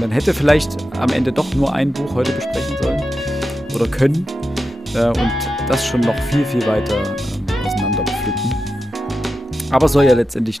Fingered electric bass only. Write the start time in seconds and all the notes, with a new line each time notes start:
0.20 C#2
0.49 F#2
0.93 F#2
1.37 F#3
1.67 F#3
2.10 F#2
2.53 C#2
2.83 C#2
3.25 C#2
3.69 C#3
3.98 C#3
4.42 C#2
4.86 G#1
5.15 C#2
5.59 C#2
6.02 C#3
6.32 C#3
6.76 C#2
7.19 G#1
7.48 G#1
7.92 G#1
8.35 G#2
8.65 G#2
9.08 G#1
9.51 D#2
9.81 F#1